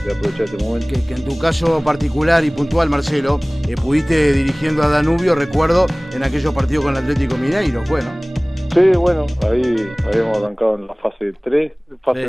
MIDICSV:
0, 0, Header, 1, 5, 480
1, 0, Start_track
1, 0, Tempo, 705882
1, 646, Time_signature, 4, 2, 24, 8
1, 7120, End_track
2, 0, Start_track
2, 0, Title_t, "Muted trumpet"
2, 0, Program_c, 0, 59
2, 0, Note_on_c, 0, 71, 73
2, 142, Note_off_c, 0, 71, 0
2, 149, Note_on_c, 0, 71, 78
2, 373, Note_off_c, 0, 71, 0
2, 2701, Note_on_c, 0, 69, 74
2, 2790, Note_off_c, 0, 69, 0
2, 2817, Note_on_c, 0, 71, 81
2, 3264, Note_off_c, 0, 71, 0
2, 3281, Note_on_c, 0, 69, 78
2, 3499, Note_off_c, 0, 69, 0
2, 3522, Note_on_c, 0, 73, 82
2, 3740, Note_off_c, 0, 73, 0
2, 3765, Note_on_c, 0, 71, 76
2, 3982, Note_off_c, 0, 71, 0
2, 4005, Note_on_c, 0, 71, 78
2, 4222, Note_off_c, 0, 71, 0
2, 4626, Note_on_c, 0, 72, 72
2, 4713, Note_off_c, 0, 72, 0
2, 4725, Note_on_c, 0, 69, 72
2, 4942, Note_off_c, 0, 69, 0
2, 4970, Note_on_c, 0, 67, 78
2, 5333, Note_off_c, 0, 67, 0
2, 5350, Note_on_c, 0, 65, 82
2, 5568, Note_off_c, 0, 65, 0
2, 6540, Note_on_c, 0, 69, 76
2, 6622, Note_off_c, 0, 69, 0
2, 6626, Note_on_c, 0, 71, 83
2, 7089, Note_off_c, 0, 71, 0
2, 7120, End_track
3, 0, Start_track
3, 0, Title_t, "Tonewheel organ"
3, 0, Program_c, 1, 16
3, 0, Note_on_c, 1, 47, 92
3, 0, Note_on_c, 1, 57, 84
3, 0, Note_on_c, 1, 62, 82
3, 0, Note_on_c, 1, 73, 99
3, 395, Note_on_c, 1, 48, 99
3, 398, Note_on_c, 1, 58, 89
3, 401, Note_on_c, 1, 63, 85
3, 403, Note_off_c, 1, 47, 0
3, 403, Note_on_c, 1, 74, 97
3, 404, Note_off_c, 1, 57, 0
3, 405, Note_off_c, 1, 62, 0
3, 407, Note_off_c, 1, 73, 0
3, 626, Note_off_c, 1, 48, 0
3, 627, Note_off_c, 1, 58, 0
3, 629, Note_off_c, 1, 63, 0
3, 630, Note_off_c, 1, 74, 0
3, 639, Note_on_c, 1, 48, 98
3, 642, Note_on_c, 1, 58, 87
3, 644, Note_on_c, 1, 63, 91
3, 647, Note_on_c, 1, 74, 98
3, 995, Note_off_c, 1, 48, 0
3, 997, Note_off_c, 1, 58, 0
3, 998, Note_off_c, 1, 63, 0
3, 999, Note_off_c, 1, 74, 0
3, 1024, Note_on_c, 1, 48, 88
3, 1026, Note_on_c, 1, 58, 81
3, 1029, Note_on_c, 1, 63, 78
3, 1032, Note_on_c, 1, 74, 98
3, 1564, Note_off_c, 1, 48, 0
3, 1565, Note_off_c, 1, 58, 0
3, 1567, Note_off_c, 1, 63, 0
3, 1568, Note_off_c, 1, 74, 0
3, 1596, Note_on_c, 1, 48, 89
3, 1598, Note_on_c, 1, 58, 85
3, 1601, Note_on_c, 1, 63, 77
3, 1604, Note_on_c, 1, 74, 101
3, 2502, Note_off_c, 1, 48, 0
3, 2504, Note_off_c, 1, 58, 0
3, 2505, Note_off_c, 1, 63, 0
3, 2506, Note_off_c, 1, 74, 0
3, 2560, Note_on_c, 1, 47, 90
3, 2562, Note_on_c, 1, 57, 79
3, 2565, Note_on_c, 1, 62, 85
3, 2568, Note_on_c, 1, 73, 97
3, 2916, Note_off_c, 1, 47, 0
3, 2917, Note_off_c, 1, 57, 0
3, 2918, Note_off_c, 1, 62, 0
3, 2920, Note_off_c, 1, 73, 0
3, 2943, Note_on_c, 1, 47, 93
3, 2946, Note_on_c, 1, 57, 78
3, 2949, Note_on_c, 1, 62, 85
3, 2951, Note_on_c, 1, 73, 104
3, 3484, Note_off_c, 1, 47, 0
3, 3485, Note_off_c, 1, 57, 0
3, 3487, Note_off_c, 1, 62, 0
3, 3488, Note_off_c, 1, 73, 0
3, 3520, Note_on_c, 1, 47, 89
3, 3522, Note_on_c, 1, 57, 82
3, 3525, Note_on_c, 1, 62, 80
3, 3528, Note_on_c, 1, 73, 101
3, 4236, Note_on_c, 1, 48, 96
3, 4238, Note_on_c, 1, 58, 87
3, 4241, Note_on_c, 1, 63, 86
3, 4243, Note_off_c, 1, 47, 0
3, 4244, Note_off_c, 1, 57, 0
3, 4244, Note_on_c, 1, 74, 96
3, 4245, Note_off_c, 1, 62, 0
3, 4247, Note_off_c, 1, 73, 0
3, 4466, Note_off_c, 1, 48, 0
3, 4468, Note_off_c, 1, 58, 0
3, 4469, Note_off_c, 1, 63, 0
3, 4470, Note_off_c, 1, 74, 0
3, 4479, Note_on_c, 1, 48, 101
3, 4482, Note_on_c, 1, 58, 84
3, 4484, Note_on_c, 1, 63, 91
3, 4487, Note_on_c, 1, 74, 96
3, 4835, Note_off_c, 1, 48, 0
3, 4837, Note_off_c, 1, 58, 0
3, 4838, Note_off_c, 1, 63, 0
3, 4839, Note_off_c, 1, 74, 0
3, 4863, Note_on_c, 1, 48, 86
3, 4866, Note_on_c, 1, 58, 79
3, 4868, Note_on_c, 1, 63, 82
3, 4871, Note_on_c, 1, 74, 102
3, 5404, Note_off_c, 1, 48, 0
3, 5405, Note_off_c, 1, 58, 0
3, 5406, Note_off_c, 1, 63, 0
3, 5408, Note_off_c, 1, 74, 0
3, 5435, Note_on_c, 1, 48, 84
3, 5437, Note_on_c, 1, 58, 83
3, 5441, Note_on_c, 1, 63, 76
3, 5443, Note_on_c, 1, 74, 100
3, 6342, Note_off_c, 1, 48, 0
3, 6343, Note_off_c, 1, 58, 0
3, 6345, Note_off_c, 1, 63, 0
3, 6346, Note_off_c, 1, 74, 0
3, 6399, Note_on_c, 1, 47, 92
3, 6402, Note_on_c, 1, 57, 83
3, 6404, Note_on_c, 1, 62, 87
3, 6407, Note_on_c, 1, 73, 95
3, 6755, Note_off_c, 1, 47, 0
3, 6757, Note_off_c, 1, 57, 0
3, 6758, Note_off_c, 1, 62, 0
3, 6759, Note_off_c, 1, 73, 0
3, 6782, Note_on_c, 1, 47, 94
3, 6785, Note_on_c, 1, 57, 80
3, 6787, Note_on_c, 1, 62, 86
3, 6790, Note_on_c, 1, 73, 106
3, 7120, Note_off_c, 1, 47, 0
3, 7120, Note_off_c, 1, 57, 0
3, 7120, Note_off_c, 1, 62, 0
3, 7120, Note_off_c, 1, 73, 0
3, 7120, End_track
4, 0, Start_track
4, 0, Title_t, "Fingered electric bass"
4, 0, Program_c, 2, 33
4, 0, Note_on_c, 2, 33, 94
4, 139, Note_off_c, 2, 33, 0
4, 409, Note_on_c, 2, 36, 97
4, 1044, Note_off_c, 2, 36, 0
4, 1366, Note_on_c, 2, 36, 94
4, 1578, Note_off_c, 2, 36, 0
4, 1848, Note_on_c, 2, 36, 93
4, 2059, Note_off_c, 2, 36, 0
4, 2329, Note_on_c, 2, 36, 94
4, 2540, Note_off_c, 2, 36, 0
4, 2568, Note_on_c, 2, 35, 109
4, 2991, Note_off_c, 2, 35, 0
4, 3286, Note_on_c, 2, 35, 93
4, 3498, Note_off_c, 2, 35, 0
4, 3768, Note_on_c, 2, 33, 96
4, 3980, Note_off_c, 2, 33, 0
4, 4249, Note_on_c, 2, 36, 98
4, 4884, Note_off_c, 2, 36, 0
4, 5208, Note_on_c, 2, 36, 94
4, 5419, Note_off_c, 2, 36, 0
4, 5689, Note_on_c, 2, 36, 92
4, 5900, Note_off_c, 2, 36, 0
4, 6169, Note_on_c, 2, 36, 94
4, 6380, Note_off_c, 2, 36, 0
4, 7120, End_track
5, 0, Start_track
5, 0, Title_t, "Drums"
5, 67, Note_on_c, 9, 42, 56
5, 135, Note_off_c, 9, 42, 0
5, 159, Note_on_c, 9, 42, 101
5, 166, Note_on_c, 9, 83, 51
5, 169, Note_on_c, 9, 38, 112
5, 227, Note_off_c, 9, 42, 0
5, 234, Note_off_c, 9, 83, 0
5, 237, Note_off_c, 9, 38, 0
5, 318, Note_on_c, 9, 42, 54
5, 386, Note_off_c, 9, 42, 0
5, 404, Note_on_c, 9, 42, 84
5, 407, Note_on_c, 9, 83, 72
5, 472, Note_off_c, 9, 42, 0
5, 475, Note_off_c, 9, 83, 0
5, 553, Note_on_c, 9, 42, 61
5, 621, Note_off_c, 9, 42, 0
5, 642, Note_on_c, 9, 42, 106
5, 646, Note_on_c, 9, 36, 113
5, 647, Note_on_c, 9, 83, 51
5, 710, Note_off_c, 9, 42, 0
5, 714, Note_off_c, 9, 36, 0
5, 715, Note_off_c, 9, 83, 0
5, 792, Note_on_c, 9, 42, 48
5, 860, Note_off_c, 9, 42, 0
5, 883, Note_on_c, 9, 83, 75
5, 886, Note_on_c, 9, 42, 62
5, 951, Note_off_c, 9, 83, 0
5, 954, Note_off_c, 9, 42, 0
5, 1028, Note_on_c, 9, 42, 53
5, 1029, Note_on_c, 9, 36, 97
5, 1096, Note_off_c, 9, 42, 0
5, 1097, Note_off_c, 9, 36, 0
5, 1125, Note_on_c, 9, 42, 101
5, 1129, Note_on_c, 9, 83, 48
5, 1133, Note_on_c, 9, 38, 120
5, 1193, Note_off_c, 9, 42, 0
5, 1197, Note_off_c, 9, 83, 0
5, 1201, Note_off_c, 9, 38, 0
5, 1271, Note_on_c, 9, 42, 54
5, 1339, Note_off_c, 9, 42, 0
5, 1364, Note_on_c, 9, 42, 84
5, 1365, Note_on_c, 9, 36, 100
5, 1367, Note_on_c, 9, 83, 77
5, 1432, Note_off_c, 9, 42, 0
5, 1433, Note_off_c, 9, 36, 0
5, 1435, Note_off_c, 9, 83, 0
5, 1503, Note_on_c, 9, 42, 46
5, 1571, Note_off_c, 9, 42, 0
5, 1604, Note_on_c, 9, 83, 50
5, 1605, Note_on_c, 9, 42, 89
5, 1610, Note_on_c, 9, 38, 35
5, 1672, Note_off_c, 9, 83, 0
5, 1673, Note_off_c, 9, 42, 0
5, 1678, Note_off_c, 9, 38, 0
5, 1752, Note_on_c, 9, 42, 54
5, 1820, Note_off_c, 9, 42, 0
5, 1840, Note_on_c, 9, 42, 68
5, 1846, Note_on_c, 9, 36, 100
5, 1847, Note_on_c, 9, 83, 79
5, 1908, Note_off_c, 9, 42, 0
5, 1914, Note_off_c, 9, 36, 0
5, 1915, Note_off_c, 9, 83, 0
5, 1987, Note_on_c, 9, 42, 57
5, 2055, Note_off_c, 9, 42, 0
5, 2078, Note_on_c, 9, 42, 97
5, 2085, Note_on_c, 9, 83, 48
5, 2089, Note_on_c, 9, 38, 110
5, 2146, Note_off_c, 9, 42, 0
5, 2153, Note_off_c, 9, 83, 0
5, 2157, Note_off_c, 9, 38, 0
5, 2237, Note_on_c, 9, 36, 89
5, 2238, Note_on_c, 9, 42, 55
5, 2305, Note_off_c, 9, 36, 0
5, 2306, Note_off_c, 9, 42, 0
5, 2323, Note_on_c, 9, 42, 81
5, 2327, Note_on_c, 9, 83, 72
5, 2391, Note_off_c, 9, 42, 0
5, 2395, Note_off_c, 9, 83, 0
5, 2472, Note_on_c, 9, 42, 58
5, 2478, Note_on_c, 9, 36, 89
5, 2540, Note_off_c, 9, 42, 0
5, 2546, Note_off_c, 9, 36, 0
5, 2562, Note_on_c, 9, 42, 103
5, 2566, Note_on_c, 9, 36, 110
5, 2567, Note_on_c, 9, 83, 54
5, 2630, Note_off_c, 9, 42, 0
5, 2634, Note_off_c, 9, 36, 0
5, 2635, Note_off_c, 9, 83, 0
5, 2711, Note_on_c, 9, 42, 49
5, 2779, Note_off_c, 9, 42, 0
5, 2804, Note_on_c, 9, 83, 73
5, 2805, Note_on_c, 9, 42, 61
5, 2872, Note_off_c, 9, 83, 0
5, 2873, Note_off_c, 9, 42, 0
5, 2947, Note_on_c, 9, 42, 53
5, 2949, Note_on_c, 9, 36, 96
5, 3015, Note_off_c, 9, 42, 0
5, 3017, Note_off_c, 9, 36, 0
5, 3045, Note_on_c, 9, 42, 99
5, 3049, Note_on_c, 9, 83, 47
5, 3053, Note_on_c, 9, 38, 119
5, 3113, Note_off_c, 9, 42, 0
5, 3117, Note_off_c, 9, 83, 0
5, 3121, Note_off_c, 9, 38, 0
5, 3192, Note_on_c, 9, 42, 57
5, 3260, Note_off_c, 9, 42, 0
5, 3284, Note_on_c, 9, 42, 80
5, 3285, Note_on_c, 9, 36, 101
5, 3286, Note_on_c, 9, 83, 79
5, 3352, Note_off_c, 9, 42, 0
5, 3353, Note_off_c, 9, 36, 0
5, 3354, Note_off_c, 9, 83, 0
5, 3424, Note_on_c, 9, 42, 49
5, 3492, Note_off_c, 9, 42, 0
5, 3524, Note_on_c, 9, 83, 50
5, 3526, Note_on_c, 9, 42, 87
5, 3592, Note_off_c, 9, 83, 0
5, 3594, Note_off_c, 9, 42, 0
5, 3672, Note_on_c, 9, 42, 54
5, 3740, Note_off_c, 9, 42, 0
5, 3762, Note_on_c, 9, 42, 71
5, 3767, Note_on_c, 9, 36, 97
5, 3767, Note_on_c, 9, 83, 75
5, 3830, Note_off_c, 9, 42, 0
5, 3835, Note_off_c, 9, 36, 0
5, 3835, Note_off_c, 9, 83, 0
5, 3907, Note_on_c, 9, 42, 58
5, 3975, Note_off_c, 9, 42, 0
5, 3998, Note_on_c, 9, 42, 100
5, 4007, Note_on_c, 9, 83, 50
5, 4009, Note_on_c, 9, 38, 111
5, 4066, Note_off_c, 9, 42, 0
5, 4075, Note_off_c, 9, 83, 0
5, 4077, Note_off_c, 9, 38, 0
5, 4158, Note_on_c, 9, 42, 55
5, 4226, Note_off_c, 9, 42, 0
5, 4243, Note_on_c, 9, 42, 81
5, 4247, Note_on_c, 9, 83, 71
5, 4311, Note_off_c, 9, 42, 0
5, 4315, Note_off_c, 9, 83, 0
5, 4393, Note_on_c, 9, 42, 58
5, 4461, Note_off_c, 9, 42, 0
5, 4482, Note_on_c, 9, 42, 104
5, 4487, Note_on_c, 9, 36, 107
5, 4550, Note_off_c, 9, 42, 0
5, 4555, Note_off_c, 9, 36, 0
5, 4632, Note_on_c, 9, 42, 48
5, 4700, Note_off_c, 9, 42, 0
5, 4726, Note_on_c, 9, 42, 61
5, 4794, Note_off_c, 9, 42, 0
5, 4868, Note_on_c, 9, 42, 54
5, 4869, Note_on_c, 9, 36, 101
5, 4936, Note_off_c, 9, 42, 0
5, 4937, Note_off_c, 9, 36, 0
5, 4964, Note_on_c, 9, 42, 98
5, 4972, Note_on_c, 9, 38, 114
5, 5032, Note_off_c, 9, 42, 0
5, 5040, Note_off_c, 9, 38, 0
5, 5112, Note_on_c, 9, 42, 56
5, 5180, Note_off_c, 9, 42, 0
5, 5204, Note_on_c, 9, 42, 81
5, 5272, Note_off_c, 9, 42, 0
5, 5344, Note_on_c, 9, 42, 46
5, 5412, Note_off_c, 9, 42, 0
5, 5446, Note_on_c, 9, 42, 89
5, 5451, Note_on_c, 9, 38, 35
5, 5514, Note_off_c, 9, 42, 0
5, 5519, Note_off_c, 9, 38, 0
5, 5593, Note_on_c, 9, 42, 53
5, 5661, Note_off_c, 9, 42, 0
5, 5682, Note_on_c, 9, 42, 69
5, 5687, Note_on_c, 9, 36, 100
5, 5750, Note_off_c, 9, 42, 0
5, 5755, Note_off_c, 9, 36, 0
5, 5828, Note_on_c, 9, 42, 58
5, 5896, Note_off_c, 9, 42, 0
5, 5919, Note_on_c, 9, 42, 102
5, 5930, Note_on_c, 9, 38, 108
5, 5987, Note_off_c, 9, 42, 0
5, 5998, Note_off_c, 9, 38, 0
5, 6077, Note_on_c, 9, 36, 87
5, 6078, Note_on_c, 9, 42, 52
5, 6145, Note_off_c, 9, 36, 0
5, 6146, Note_off_c, 9, 42, 0
5, 6163, Note_on_c, 9, 42, 84
5, 6231, Note_off_c, 9, 42, 0
5, 6313, Note_on_c, 9, 42, 59
5, 6381, Note_off_c, 9, 42, 0
5, 6403, Note_on_c, 9, 42, 102
5, 6407, Note_on_c, 9, 36, 116
5, 6471, Note_off_c, 9, 42, 0
5, 6475, Note_off_c, 9, 36, 0
5, 6553, Note_on_c, 9, 42, 49
5, 6621, Note_off_c, 9, 42, 0
5, 6647, Note_on_c, 9, 42, 60
5, 6715, Note_off_c, 9, 42, 0
5, 6788, Note_on_c, 9, 42, 54
5, 6789, Note_on_c, 9, 36, 97
5, 6856, Note_off_c, 9, 42, 0
5, 6857, Note_off_c, 9, 36, 0
5, 6885, Note_on_c, 9, 42, 96
5, 6892, Note_on_c, 9, 38, 116
5, 6953, Note_off_c, 9, 42, 0
5, 6960, Note_off_c, 9, 38, 0
5, 7032, Note_on_c, 9, 42, 57
5, 7100, Note_off_c, 9, 42, 0
5, 7120, End_track
0, 0, End_of_file